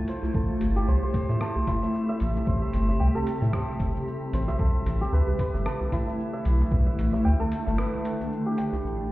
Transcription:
0.00 2.43 A3 medium
0.00 0.31 E4 medium
0.00 0.91 E4 medium
0.00 0.31 F4 medium
0.00 0.34 A4 loud
0.00 1.29 E5 medium
0.00 0.83 G5 medium
0.08 0.87 C5 medium
0.08 closed hi-hat medium
0.08 djembe tone soft
0.08 shaker medium
0.23 djembe slap medium
0.23 djembe bass medium
0.23 shaker soft
0.34 0.53 A1 medium
0.34 4.56 C3 medium
0.34 4.56 G4 medium
0.34 3.15 A4 medium
0.34 kick loud
0.34 shaker soft
0.61 0.79 G1 medium
0.61 closed hi-hat medium
0.61 djembe tone soft
0.61 djembe bass medium
0.61 shaker medium
0.76 3.90 G4 medium
0.76 djembe slap soft
0.76 shaker soft
0.88 0.97 C2 medium
0.88 1.02 C5 medium
0.88 shaker soft
1.03 1.14 C5 medium
1.03 djembe tone medium
1.03 djembe bass medium
1.14 2.47 C5 medium
1.14 kick loud
1.14 closed hi-hat medium
1.14 shaker medium
1.29 1.37 A2 medium
1.29 1.82 E5 medium
1.29 djembe slap medium
1.29 shaker soft
1.41 3.35 A5 medium
1.41 cross-stick medium
1.41 shaker soft
1.56 djembe bass loud
1.67 1.77 G1 medium
1.67 5.16 E4 loud
1.67 kick medium
1.67 closed hi-hat medium
1.67 djembe slap medium
1.67 djembe tone soft
1.67 shaker medium
1.83 2.09 E5 medium
1.83 shaker soft
1.95 shaker soft
2.09 2.61 E5 loud
2.20 2.39 A1 medium
2.20 closed hi-hat medium
2.20 shaker medium
2.36 djembe slap medium
2.36 shaker soft
2.46 2.65 A1 loud
2.46 4.57 G3 medium
2.46 3.53 C5 medium
2.46 kick loud
2.46 shaker soft
2.62 2.88 E5 medium
2.73 2.92 G1 medium
2.73 closed hi-hat medium
2.73 djembe tone soft
2.73 djembe bass medium
2.73 shaker medium
2.88 3.42 E5 medium
2.88 djembe slap soft
2.88 shaker soft
3.00 3.10 C2 medium
3.00 5.07 G5 medium
3.00 shaker soft
3.15 4.59 A4 loud
3.15 djembe tone medium
3.15 djembe bass medium
3.27 closed hi-hat medium
3.27 shaker medium
3.42 3.49 A2 medium
3.42 4.48 E5 medium
3.42 djembe slap medium
3.42 shaker soft
3.53 4.33 C5 medium
3.53 kick loud
3.53 cross-stick medium
3.53 shaker soft
3.68 djembe slap medium
3.68 djembe tone medium
3.80 3.89 G1 loud
3.80 kick loud
3.80 closed hi-hat medium
3.80 shaker medium
3.94 djembe tone medium
3.94 shaker soft
4.08 shaker soft
4.33 4.51 A1 medium
4.33 5.19 C5 medium
4.33 closed hi-hat medium
4.33 djembe tone soft
4.33 shaker medium
4.48 5.54 E5 loud
4.48 djembe slap medium
4.48 djembe bass medium
4.48 shaker soft
4.59 4.78 B1 loud
4.59 8.80 D3 medium
4.59 8.80 A3 medium
4.59 6.70 E4 medium
4.59 7.39 A4 medium
4.59 kick loud
4.59 shaker soft
4.86 5.04 A1 medium
4.86 closed hi-hat medium
4.86 djembe tone soft
4.86 djembe bass medium
4.86 shaker medium
5.01 8.15 G4 medium
5.01 djembe slap medium
5.01 shaker soft
5.12 5.22 D2 medium
5.12 5.27 B4 medium
5.12 shaker soft
5.27 5.39 B4 medium
5.27 djembe tone medium
5.27 djembe bass medium
5.39 6.71 B4 medium
5.39 kick medium
5.39 closed hi-hat loud
5.39 shaker medium
5.54 5.61 G1 medium
5.54 6.07 E5 medium
5.54 djembe slap medium
5.54 shaker soft
5.66 7.59 A5 medium
5.66 cross-stick medium
5.66 shaker soft
5.81 djembe bass medium
5.92 6.02 A1 loud
5.92 9.11 E4 loud
5.92 kick medium
5.92 closed hi-hat medium
5.92 djembe slap medium
5.92 djembe tone soft
5.92 shaker medium
6.07 6.33 E5 medium
6.07 shaker soft
6.20 shaker soft
6.33 6.86 E5 loud
6.45 6.64 B1 medium
6.45 closed hi-hat medium
6.45 shaker medium
6.61 djembe slap medium
6.61 shaker soft
6.72 6.90 B1 medium
6.72 8.82 D4 medium
6.72 7.77 B4 medium
6.72 kick loud
6.72 shaker soft
6.86 7.13 E5 medium
6.99 7.17 A1 medium
6.99 closed hi-hat medium
6.99 djembe tone soft
6.99 djembe bass medium
6.99 shaker medium
7.13 7.66 E5 medium
7.13 djembe slap medium
7.13 shaker soft
7.25 7.35 D2 medium
7.25 8.57 G5 medium
7.25 shaker soft
7.40 9.11 A4 loud
7.40 djembe tone medium
7.40 djembe bass medium
7.52 closed hi-hat medium
7.52 shaker medium
7.66 7.78 G1 medium
7.66 9.11 E5 medium
7.66 djembe slap medium
7.66 shaker soft
7.78 9.11 B4 medium
7.78 cross-stick medium
7.78 shaker soft
7.94 djembe slap medium
7.94 djembe tone medium
8.05 closed hi-hat medium
8.05 shaker medium
8.21 djembe tone medium
8.21 shaker soft
8.32 shaker soft
8.46 9.11 G4 medium
8.58 9.11 G5 medium
8.58 closed hi-hat medium
8.58 djembe tone soft
8.58 shaker medium
8.73 djembe slap medium
8.73 djembe bass medium
8.73 shaker soft
8.84 9.11 A1 medium
8.84 shaker soft

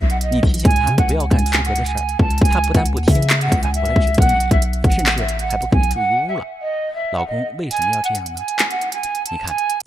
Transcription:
0.00 0.41 B1 loud
0.10 0.20 F#5 medium
0.10 closed hi-hat medium
0.21 0.40 D#5 medium
0.21 closed hi-hat medium
0.32 closed hi-hat medium
0.43 0.64 B1 loud
0.43 kick medium
0.54 closed hi-hat medium
0.59 closed hi-hat medium
0.65 0.89 C#2 loud
0.65 0.96 G#5 loud
0.65 kick loud
0.65 closed hi-hat medium
0.71 closed hi-hat soft
0.76 closed hi-hat medium
0.87 0.98 C#3 loud
0.87 closed hi-hat medium
0.98 1.30 C#2 loud
0.98 1.08 F#5 medium
0.98 kick medium
0.98 closed hi-hat medium
1.09 closed hi-hat medium
1.20 closed hi-hat medium
1.31 2.16 C#2 loud
1.31 1.62 G#5 medium
1.31 kick loud
1.31 closed hi-hat soft
1.39 closed hi-hat medium
1.46 closed hi-hat medium
1.53 clap loud
1.53 closed hi-hat medium
1.64 1.84 F#5 medium
1.64 closed hi-hat medium
1.76 closed hi-hat medium
1.86 2.17 G#5 medium
1.86 closed hi-hat medium
1.98 closed hi-hat medium
2.09 closed hi-hat medium
2.19 2.41 C#2 loud
2.19 2.39 A5 medium
2.19 kick medium
2.30 closed hi-hat soft
2.38 2.73 C#2 loud
2.38 2.73 G#5 loud
2.38 kick loud
2.38 closed hi-hat medium
2.45 closed hi-hat medium
2.52 closed hi-hat medium
2.64 closed hi-hat medium
2.74 2.98 C#2 loud
2.74 2.84 F#5 medium
2.74 kick medium
2.74 closed hi-hat medium
2.86 closed hi-hat medium
2.97 3.07 D#2 loud
2.97 closed hi-hat medium
3.08 3.50 C#3 loud
3.08 3.39 E5 medium
3.08 kick loud
3.08 closed hi-hat soft
3.08 open hi-hat medium
3.15 closed hi-hat medium
3.22 closed hi-hat medium
3.30 clap loud
3.30 closed hi-hat medium
3.41 3.60 F#5 medium
3.41 closed hi-hat medium
3.52 3.94 C#2 loud
3.52 kick loud
3.52 closed hi-hat medium
3.63 3.72 G#5 medium
3.63 closed hi-hat medium
3.74 4.15 E5 loud
3.74 closed hi-hat medium
3.85 closed hi-hat medium
3.96 4.17 C#2 loud
3.96 kick medium
4.07 closed hi-hat soft
4.14 4.50 B1 loud
4.14 4.49 F#5 loud
4.14 kick loud
4.14 closed hi-hat medium
4.22 closed hi-hat medium
4.29 closed hi-hat medium
4.40 closed hi-hat medium
4.51 4.83 B1 loud
4.51 4.61 E5 medium
4.51 kick medium
4.51 closed hi-hat medium
4.62 closed hi-hat medium
4.73 closed hi-hat medium
4.84 5.69 A1 loud
4.84 5.15 F#5 medium
4.84 kick loud
4.84 closed hi-hat soft
4.92 closed hi-hat medium
4.99 closed hi-hat medium
5.06 clap loud
5.06 closed hi-hat medium
5.17 5.36 E5 medium
5.17 closed hi-hat medium
5.29 closed hi-hat medium
5.39 5.71 F#5 medium
5.39 closed hi-hat medium
5.50 closed hi-hat medium
5.62 closed hi-hat medium
5.72 5.94 B1 loud
5.72 5.91 G#5 medium
5.72 kick medium
5.83 closed hi-hat soft
5.91 6.26 F#5 loud
5.91 closed hi-hat medium
6.28 6.37 E5 medium
6.61 6.92 D#5 medium
6.94 7.13 E5 medium
7.16 7.26 F#5 medium
7.27 7.46 D#5 medium
7.71 8.02 G#5 loud
7.71 closed hi-hat medium
7.76 closed hi-hat soft
7.82 closed hi-hat medium
7.93 closed hi-hat medium
8.04 8.14 F#5 medium
8.04 closed hi-hat medium
8.15 closed hi-hat medium
8.26 closed hi-hat medium
8.37 8.68 G#5 medium
8.37 closed hi-hat medium
8.48 closed hi-hat medium
8.59 clap loud
8.59 closed hi-hat medium
8.70 8.89 F#5 medium
8.70 closed hi-hat medium
8.81 closed hi-hat medium
8.92 9.23 G#5 medium
8.92 closed hi-hat medium
9.03 closed hi-hat medium
9.15 closed hi-hat medium
9.26 9.45 A5 medium
9.26 closed hi-hat medium
9.47 9.79 G#5 loud
9.47 closed hi-hat medium
9.58 closed hi-hat medium
9.70 closed hi-hat medium

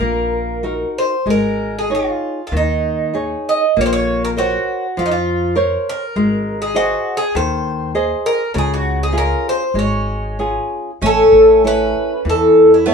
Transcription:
0.00 0.82 A#1 medium
0.00 0.62 A#3 medium
0.00 0.98 A#4 medium
0.63 1.14 D#4 soft
0.63 1.15 F#4 soft
0.63 1.15 A#4 soft
0.98 1.26 C5 medium
1.26 2.08 G#1 medium
1.26 1.88 G#3 soft
1.30 1.77 A#4 medium
1.79 1.93 G#4 medium
1.90 2.40 D#4 soft
1.90 2.40 G#4 soft
1.90 2.40 C#5 soft
1.95 2.46 F4 medium
2.47 2.53 F4 medium
2.52 3.33 D#2 medium
2.52 3.13 D#3 medium
2.57 3.13 D#4 medium
3.14 3.64 D#4 soft
3.14 3.64 G#4 soft
3.14 3.64 C#5 medium
3.49 3.76 D#5 medium
3.77 4.55 A#1 medium
3.77 4.36 A#3 medium
3.81 3.85 C#5 medium
3.86 3.92 C5 medium
3.93 4.24 C#5 medium
4.25 4.30 A#4 medium
4.37 4.98 F#4 medium
4.37 4.85 A#4 soft
4.37 4.85 C5 soft
4.37 4.85 C#5 soft
4.97 5.75 F2 medium
4.97 5.54 F3 medium
4.97 5.04 F4 medium
5.06 5.11 D#4 medium
5.11 5.54 F4 medium
5.55 6.03 A#4 medium
5.55 6.03 C5 soft
5.55 6.04 C#5 medium
5.89 6.61 A#4 medium
6.16 6.92 G#1 medium
6.16 6.73 G#3 medium
6.62 6.76 G#4 medium
6.74 7.16 F#4 medium
6.74 7.22 G#4 soft
6.74 7.22 C5 soft
6.74 7.23 D#5 medium
7.17 7.36 G#4 medium
7.35 8.12 D#2 medium
7.35 7.92 D#3 medium
7.35 7.91 C5 medium
7.95 8.42 G#4 medium
7.95 8.42 C5 medium
7.95 8.42 D#5 medium
8.26 8.51 A#4 medium
8.54 9.33 C#2 medium
8.54 9.12 C#3 medium
8.54 8.56 A#4 medium
8.58 8.71 G#4 medium
8.74 8.99 F#4 medium
9.03 9.16 G#4 medium
9.12 9.61 C#4 soft
9.12 9.62 F4 soft
9.12 9.62 G#4 medium
9.18 9.46 A#4 medium
9.49 9.78 C5 medium
9.74 10.57 G#1 medium
9.74 10.37 G#3 medium
9.79 10.69 C#5 medium
10.39 10.90 C#4 soft
10.39 10.90 F4 soft
10.39 10.90 G#4 soft
11.01 11.22 A1 medium
11.01 11.62 A3 medium
11.01 12.92 C#4 medium
11.06 11.62 A4 medium
11.32 11.93 A1 medium
11.64 12.13 E4 soft
11.64 12.14 A4 soft
11.64 12.23 B4 medium
11.64 12.14 C#5 soft
12.25 12.94 E2 medium
12.25 12.85 E3 medium
12.29 12.75 A4 medium
12.74 12.94 E4 medium
12.86 12.94 B3 medium
12.86 12.94 E4 medium
12.86 12.94 A4 soft
12.86 12.94 C#5 medium

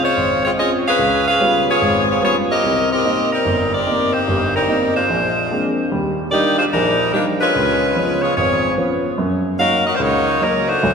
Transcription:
0.04 0.41 G#3 medium
0.04 0.41 F4 medium
0.04 0.41 C5 medium
0.04 0.41 C#5 medium
0.17 0.52 G#1 medium
0.45 0.51 G#3 medium
0.45 0.51 C4 medium
0.45 0.51 F4 medium
0.45 0.51 C#5 medium
0.57 0.86 C4 soft
0.57 0.71 C4 medium
0.57 0.86 C#4 soft
0.57 0.86 F4 soft
0.57 0.71 F4 medium
0.57 0.71 G#4 medium
0.57 0.71 D#5 medium
0.87 1.24 C#4 medium
0.87 1.24 G#4 medium
0.87 1.24 B4 medium
0.87 1.24 F5 medium
0.99 1.34 C#2 medium
1.28 1.65 C#4 medium
1.28 1.65 G#4 medium
1.28 1.65 B4 medium
1.28 1.65 F5 loud
1.40 1.68 G3 soft
1.40 1.68 B3 soft
1.40 1.68 C#4 soft
1.40 1.68 F4 soft
1.69 2.06 B3 medium
1.69 2.06 F4 medium
1.69 2.06 G#4 medium
1.69 2.06 C#5 medium
1.81 2.16 G#1 medium
1.81 2.16 G#2 medium
2.10 2.22 B3 medium
2.10 2.22 F4 medium
2.10 2.22 G#4 medium
2.10 2.22 C#5 medium
2.21 2.50 G3 soft
2.21 2.50 B3 soft
2.21 2.36 B3 medium
2.21 2.50 C#4 soft
2.21 2.50 F4 soft
2.21 2.36 F4 medium
2.21 2.36 G#4 medium
2.21 2.36 C#5 medium
2.51 2.88 C4 medium
2.51 2.88 G4 medium
2.51 2.88 A#4 medium
2.51 2.88 D#5 medium
2.63 2.98 C2 medium
2.92 3.29 C4 medium
2.92 3.29 G4 medium
2.92 3.29 A#4 medium
2.92 3.29 D#5 medium
3.05 3.32 A#3 soft
3.05 3.32 C4 soft
3.05 3.33 D#4 medium
3.33 3.70 G3 medium
3.33 3.70 C4 medium
3.33 3.70 D#4 medium
3.33 3.70 A#4 medium
3.46 3.80 G1 medium
3.73 4.13 C4 medium
3.73 4.12 G4 medium
3.73 4.13 A#4 medium
3.73 4.13 D5 medium
3.87 4.14 A#3 soft
3.87 4.14 C4 soft
3.87 4.15 D#4 soft
4.13 4.54 A#3 medium
4.13 4.54 D#4 medium
4.13 4.54 G4 medium
4.13 4.54 C5 medium
4.28 4.63 G1 medium
4.28 4.63 G2 medium
4.55 4.93 G3 medium
4.55 4.93 C4 medium
4.55 4.93 D#4 medium
4.55 4.93 A#4 medium
4.68 4.96 A#3 soft
4.68 4.96 C4 soft
4.68 4.96 D#4 medium
4.96 5.73 G#3 medium
4.96 5.73 D4 medium
4.96 5.73 F4 medium
4.96 5.73 C5 medium
5.10 5.45 A#1 medium
5.51 5.79 G#3 soft
5.51 5.79 A#3 soft
5.51 5.79 C4 soft
5.51 5.79 D4 soft
5.92 6.27 D#2 medium
5.92 6.27 G3 medium
6.32 6.60 G3 soft
6.32 6.56 A#3 medium
6.32 6.60 D4 soft
6.32 6.57 D#4 medium
6.32 6.60 D#4 medium
6.32 6.57 G4 medium
6.32 6.56 D5 loud
6.58 6.65 G#3 medium
6.58 6.64 D4 medium
6.58 6.65 F4 medium
6.58 6.65 C5 medium
6.72 7.08 A#1 medium
6.72 7.10 G3 medium
6.72 7.10 D4 medium
6.72 7.10 D#4 medium
6.72 7.10 A#4 medium
7.14 7.26 D#3 medium
7.14 7.42 G3 soft
7.14 7.26 A#3 medium
7.14 7.26 D4 medium
7.14 7.42 D4 soft
7.14 7.42 D#4 soft
7.14 7.26 G4 medium
7.41 8.18 G#3 medium
7.41 8.18 C#4 medium
7.41 8.19 F4 medium
7.41 8.18 B4 medium
7.55 7.90 C#2 medium
7.96 8.24 F3 soft
7.96 8.24 B3 soft
7.96 8.24 C#4 medium
8.22 8.35 B3 medium
8.22 8.35 F4 medium
8.22 8.35 G#4 medium
8.22 8.35 C#5 medium
8.36 8.72 G#1 medium
8.36 8.74 B3 medium
8.36 8.74 F4 medium
8.36 8.74 G#4 medium
8.36 8.74 C#5 medium
8.78 9.06 F3 soft
8.78 9.06 B3 soft
8.78 9.06 C#4 soft
9.18 9.53 F#2 medium
9.59 9.87 F#3 soft
9.59 9.87 A#3 soft
9.59 9.84 C#4 medium
9.59 9.87 D#4 medium
9.59 9.84 F#4 medium
9.59 9.84 A#4 medium
9.59 9.84 F5 loud
9.87 9.95 C#4 medium
9.87 9.95 F#4 medium
9.87 9.95 A#4 medium
9.87 9.95 D#5 medium
9.96 10.35 C#2 medium
9.96 10.00 C5 medium
10.01 10.41 A#3 medium
10.01 10.41 D#4 medium
10.01 10.41 F#4 medium
10.01 10.41 C#5 loud
10.41 10.69 F#3 soft
10.41 10.68 F#3 medium
10.41 10.69 A#3 soft
10.41 10.68 C#4 medium
10.41 10.70 D#4 soft
10.41 10.68 D#4 medium
10.41 10.68 A#4 medium
10.69 10.94 A3 medium
10.69 10.94 D4 medium
10.69 10.94 F#4 medium
10.69 10.94 C5 loud
10.83 10.94 D2 medium
10.83 10.94 F#3 medium

